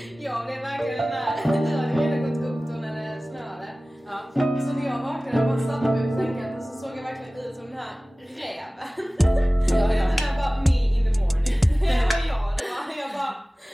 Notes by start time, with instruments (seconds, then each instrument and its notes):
Already playing: felt piano A#2 A3 D4 C5
0.79 felt piano A#4 D5
0.99 felt piano D5 F5
1.27 felt piano F5 A5
1.45 felt piano D#3 A#3 G4
1.49 felt piano D5
1.93 felt piano D#3 A#3 G4
1.98 felt piano D5
4.36 felt piano C#3 B3 F4
4.40 felt piano D#5
5.32 felt piano C3 A#3 D4 A4
5.36 felt piano E5
5.81 felt piano C3 A#3 D4 A4
5.85 felt piano E5
9.19 808-style bass F1, felt piano F3 C4 A4, kick, closed hi-hat
9.24 felt piano E5
9.68 felt piano F3 C4 A4, closed hi-hat
9.72 felt piano E5
10.18 finger snap, closed hi-hat
10.66 808-style bass F1, kick, closed hi-hat
11.14 closed hi-hat
11.30 closed hi-hat
11.46 closed hi-hat
11.62 808-style bass F1, kick, closed hi-hat
12.10 808-style bass E1, finger snap, closed hi-hat